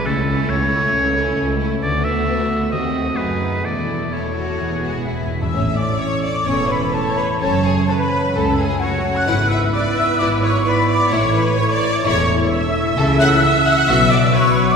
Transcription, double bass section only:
\new Staff \with { instrumentName = "Double bass section" } { \clef bass \time 4/4 \key a \major \tempo 4 = 130 cis,4 cis,4 cis,4 cis,4 | d,2 dis,4 fis,,4 | e,,2 e,,4. r8 | a,,4 r4 e,,4 r4 |
fis,,4 r4 cis,4 r4 | gis,,4 r4 gis,,4 r4 | a,,4 r4 e,,4 r4 | \key a \mixolydian cis,4 r4 b,,4 r4 | }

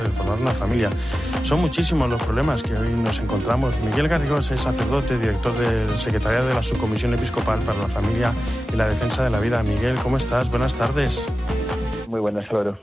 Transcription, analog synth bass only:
\new Staff \with { instrumentName = "Analog synth bass" } { \clef bass \time 4/4 \key ees \dorian \tempo 4 = 139 r8 f,8 r8 f,8 r8 f,8 r8 c,8 | r8 ees,8 r8 ees,8 r8 ees,8 r8 bes,,8 | r8 c,8 r8 c,8 r8 c,8 r8 ges,,8 | r8 bes,,8 r8 bes,,8 r8 bes,,8 r8 f,8 |
r8 f,8 r8 f,8 r8 f,8 r8 c,8 | r8 ees,8 r8 ees,8 r8 ees,8 r8 bes,,8 | r8 c,8 r8 c,8 r8 c,8 r8 bes,,8 | }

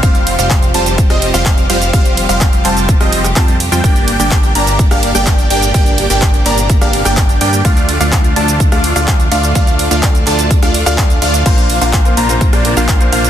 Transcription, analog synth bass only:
\new Staff \with { instrumentName = "Analog synth bass" } { \clef bass \time 4/4 \key g \minor \tempo 4 = 126 f,,8. f,,8. f,,8. f,,8 f,,8. f,,8 | f,,8. f,,8. f,,8. f,,8. f,8. f,16 | g,,8. g,,8. g,,8. g,,8 g,,8. g,,8 | g,,8. g,,8. g,,8. g,,8 g,,8. g,8 |
d,8. d,8. d,8. d,8 d,8. d,8 | d,8. d,8. d,8. d,8 d,8. d,8 | bes,,8. bes,,8. bes,,8. bes,,8 bes,,8. bes,,8 | }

